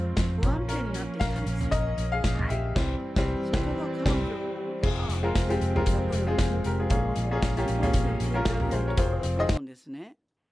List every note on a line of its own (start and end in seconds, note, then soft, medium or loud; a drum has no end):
0.00 0.12 F2 medium
0.00 0.42 F3 medium
0.00 2.72 F3 medium
0.00 0.41 G#3 medium
0.00 0.45 G#3 medium
0.00 0.41 C4 medium
0.00 0.45 C4 medium
0.00 0.43 C#4 medium
0.00 0.45 F4 medium
0.00 0.45 A#4 medium
0.00 0.46 C5 medium
0.17 0.38 F2 medium
0.17 kick medium
0.17 snare medium
0.17 closed hi-hat medium
0.42 1.07 A#1 medium
0.42 1.16 F3 medium
0.42 2.74 A#3 medium
0.42 1.17 A#3 soft
0.42 2.74 C#4 medium
0.42 0.68 C#4 medium
0.42 kick loud
0.42 closed hi-hat medium
0.68 1.17 C#4 medium
0.68 1.17 A#4 medium
0.68 closed hi-hat medium
0.94 closed hi-hat medium
1.20 1.42 A#1 loud
1.20 1.69 A#4 medium
1.20 1.74 F5 medium
1.20 kick loud
1.20 snare loud
1.20 closed hi-hat medium
1.36 closed hi-hat medium
1.46 1.68 A#1 medium
1.46 closed hi-hat medium
1.61 closed hi-hat soft
1.61 floor tom medium
1.71 1.94 A#1 medium
1.71 2.11 A#4 medium
1.71 2.14 D#5 loud
1.71 kick medium
1.71 closed hi-hat medium
1.98 2.19 A#1 medium
1.98 closed hi-hat medium
2.12 2.48 G#4 medium
2.12 2.47 F5 loud
2.24 2.46 A#1 medium
2.24 kick medium
2.24 snare medium
2.24 closed hi-hat medium
2.39 floor tom medium
2.49 2.71 A#1 medium
2.49 2.75 G4 medium
2.49 2.74 E5 medium
2.49 closed hi-hat medium
2.75 2.94 C2 loud
2.75 2.94 E3 medium
2.75 4.81 E3 medium
2.75 2.94 G3 medium
2.75 4.81 G3 medium
2.75 2.95 C4 medium
2.75 4.81 C4 medium
2.75 kick loud
2.75 snare loud
2.75 crash medium
3.16 3.34 C2 medium
3.16 3.34 E3 medium
3.16 3.34 G3 medium
3.16 3.34 C4 loud
3.16 kick loud
3.16 snare loud
3.53 3.72 C2 loud
3.53 3.72 E3 loud
3.53 3.72 G3 medium
3.53 3.72 C4 medium
3.53 kick loud
3.53 snare loud
4.05 4.24 C2 loud
4.05 4.24 E3 medium
4.05 4.24 G3 medium
4.05 4.24 C4 medium
4.05 kick loud
4.05 snare loud
4.05 crash medium
4.83 5.05 F1 medium
4.83 6.89 F3 medium
4.83 5.14 G#3 medium
4.83 8.94 G#3 medium
4.83 5.14 C4 medium
4.83 6.89 C4 medium
4.83 5.14 F4 medium
4.83 5.14 G#4 medium
4.83 kick loud
4.83 crash loud
5.09 5.30 F1 medium
5.09 closed hi-hat medium
5.23 5.43 G#3 medium
5.23 5.43 C4 medium
5.23 5.43 F4 medium
5.23 5.43 A#4 medium
5.35 5.57 F1 loud
5.35 kick loud
5.35 snare loud
5.35 closed hi-hat medium
5.49 5.69 G#3 medium
5.49 5.69 C4 medium
5.49 5.69 F4 medium
5.49 5.69 G4 loud
5.49 closed hi-hat medium
5.61 5.82 F1 medium
5.61 closed hi-hat medium
5.75 6.14 G#3 medium
5.75 6.14 C4 medium
5.75 6.14 F4 medium
5.75 6.15 A#4 medium
5.75 floor tom medium
5.86 6.08 F1 loud
5.86 kick medium
5.86 closed hi-hat medium
6.12 6.34 F1 medium
6.12 closed hi-hat medium
6.27 6.46 G#3 medium
6.27 6.46 C4 medium
6.27 6.39 F4 medium
6.27 6.38 G#4 medium
6.39 6.60 F1 medium
6.39 6.64 G#4 medium
6.39 6.63 C5 medium
6.39 kick loud
6.39 snare loud
6.39 closed hi-hat medium
6.64 6.86 F1 medium
6.64 6.79 G4 medium
6.64 6.79 A#4 medium
6.64 closed hi-hat medium
6.80 6.89 F4 medium
6.80 6.90 G#4 medium
6.90 7.12 A#1 medium
6.90 7.64 A#2 medium
6.90 7.21 A#3 medium
6.90 8.96 A#3 medium
6.90 7.21 C#4 medium
6.90 8.96 C#4 medium
6.90 7.21 F4 medium
6.90 7.21 G#4 medium
6.90 kick loud
6.90 closed hi-hat medium
7.16 7.38 A#1 loud
7.16 closed hi-hat medium
7.31 7.50 A#3 medium
7.31 7.51 C#4 medium
7.31 7.51 F4 medium
7.31 7.51 G#4 medium
7.42 7.64 A#1 loud
7.42 kick loud
7.42 snare loud
7.42 closed hi-hat loud
7.57 7.76 A#3 medium
7.57 7.76 C#4 medium
7.57 7.77 F4 medium
7.57 7.77 G4 medium
7.57 closed hi-hat medium
7.68 7.90 A#1 loud
7.68 closed hi-hat medium
7.83 8.21 A#3 medium
7.83 8.22 C#4 medium
7.83 8.22 F4 medium
7.83 8.22 G#4 medium
7.83 closed hi-hat soft
7.83 floor tom medium
7.94 8.16 A#1 loud
7.94 kick loud
7.94 closed hi-hat medium
8.20 8.42 A#1 medium
8.20 closed hi-hat medium
8.34 8.54 A#3 medium
8.34 8.54 C#4 medium
8.34 8.46 F4 medium
8.34 8.46 A#4 medium
8.45 8.67 A#1 medium
8.45 8.60 F4 medium
8.45 8.60 G#4 medium
8.45 kick loud
8.45 snare loud
8.45 closed hi-hat medium
8.60 8.72 G4 medium
8.60 8.72 A#4 medium
8.60 floor tom medium
8.71 8.93 A#1 medium
8.71 8.86 G#4 medium
8.71 8.86 C5 medium
8.71 closed hi-hat medium
8.88 9.12 A#4 medium
8.88 9.12 C#5 medium
8.97 9.19 F1 loud
8.97 9.57 F3 medium
8.97 9.57 G#3 medium
8.97 9.57 C4 medium
8.97 9.28 C4 medium
8.97 9.29 F4 medium
8.97 9.29 G#4 medium
8.97 9.29 C5 medium
8.97 kick loud
8.97 closed hi-hat medium
9.23 9.45 F1 loud
9.23 closed hi-hat medium
9.39 9.57 C4 medium
9.39 9.57 F4 medium
9.39 9.57 G#4 medium
9.39 9.57 D#5 loud
9.49 9.57 F1 loud
9.49 kick loud
9.49 snare loud
9.49 closed hi-hat medium